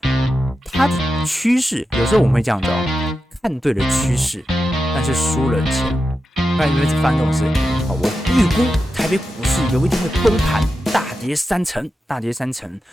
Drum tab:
HH |----------------|----------------|----------------|----------------|
SD |----------------|----------------|----------------|----------------|
BD |----------------|----------------|----------------|----------------|

HH |o-o-o-o-o-o-o-o-|o-o-o-o-o-o-o-o-|
SD |----oo------o---|----o-------o---|
BD |o-----ooo-o-----|o-----ooo-o-----|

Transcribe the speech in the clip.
它的趋势有时候我们会这样子哦，看对了趋势，但是输了钱。哎，有没有发生这种事？啊，我预估台北股市有一天会崩盘，大跌三成，大跌三成。